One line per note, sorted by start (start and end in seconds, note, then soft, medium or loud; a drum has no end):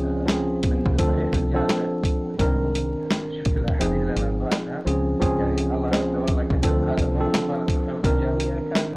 0.00 0.81 C#2 loud
0.00 0.22 F3 loud
0.00 0.23 C4 medium
0.00 0.23 C#4 medium
0.00 0.24 G#4 loud
0.26 0.96 F3 loud
0.26 0.97 C4 medium
0.26 0.98 C#4 medium
0.26 0.99 G#4 medium
0.26 snare loud
0.26 snare medium
0.26 closed hi-hat loud
0.63 kick loud
0.63 closed hi-hat medium
0.86 0.96 C2 medium
0.86 kick medium
0.98 1.26 D2 loud
0.98 1.50 F3 medium
0.98 1.50 C4 medium
0.98 1.51 D4 medium
0.98 1.51 A4 loud
0.98 kick medium
0.98 closed hi-hat loud
1.33 1.60 C2 medium
1.33 kick medium
1.33 closed hi-hat medium
1.54 2.33 F3 medium
1.54 2.33 C4 medium
1.54 2.34 D4 medium
1.54 2.34 A4 loud
1.69 snare loud
1.69 snare medium
1.69 closed hi-hat medium
2.03 kick medium
2.03 closed hi-hat medium
2.38 2.94 C2 loud
2.38 3.80 D#3 medium
2.38 3.79 C4 medium
2.38 3.81 D4 medium
2.38 3.81 A#4 loud
2.38 kick loud
2.38 closed hi-hat medium
2.75 closed hi-hat medium
3.11 snare loud
3.11 snare medium
3.11 closed hi-hat medium
3.45 3.73 A#1 medium
3.45 kick loud
3.45 closed hi-hat medium
3.68 kick medium
3.79 4.08 F1 loud
3.79 4.79 F3 medium
3.79 4.80 C4 medium
3.79 4.80 D#4 medium
3.79 4.81 G#4 loud
3.79 closed hi-hat loud
4.16 4.43 G#1 medium
4.16 closed hi-hat medium
4.52 snare loud
4.52 snare medium
4.52 closed hi-hat medium
4.85 5.14 C#2 medium
4.85 5.19 F3 medium
4.85 5.19 C4 medium
4.85 5.20 C#4 medium
4.85 5.20 G#4 loud
4.85 closed hi-hat medium
5.20 6.45 C#2 loud
5.20 5.87 F3 medium
5.20 5.87 C4 medium
5.20 5.88 C#4 medium
5.20 5.88 G#4 loud
5.20 kick loud
5.20 closed hi-hat medium
5.58 closed hi-hat medium
5.91 6.61 F3 loud
5.91 6.62 C4 medium
5.91 6.63 C#4 medium
5.91 6.63 G#4 medium
5.91 snare loud
5.91 snare medium
5.91 closed hi-hat loud
6.28 kick loud
6.28 closed hi-hat medium
6.50 6.60 C2 medium
6.50 kick medium
6.62 6.91 D2 loud
6.62 7.14 F3 medium
6.62 7.15 C4 medium
6.62 7.15 D4 medium
6.62 7.16 A4 loud
6.62 kick loud
6.62 closed hi-hat loud
6.98 7.25 C2 medium
6.98 kick medium
6.98 closed hi-hat medium
7.18 7.98 F3 medium
7.18 7.98 C4 medium
7.18 7.99 D4 medium
7.18 7.99 A4 loud
7.34 snare loud
7.34 snare medium
7.34 closed hi-hat medium
7.68 kick loud
7.68 closed hi-hat medium
8.03 8.59 C2 loud
8.03 8.94 D#3 loud
8.03 8.94 C4 medium
8.03 8.94 D4 medium
8.03 8.94 A#4 loud
8.03 kick loud
8.03 closed hi-hat medium
8.40 closed hi-hat medium
8.75 snare loud
8.75 snare medium
8.75 closed hi-hat loud